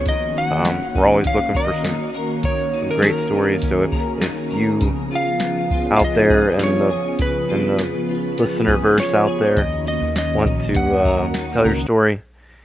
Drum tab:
HH |x-x-x-x-|x-x-x-x-|x-x-x-x-|x-x-x-x-|
SD |--o---o-|--o---o-|--o---o-|--o---o-|
BD |o--ooo--|o---oo--|o--ooo--|o----o--|

HH |x-x-x-x-|
SD |--o---o-|
BD |o--ooo--|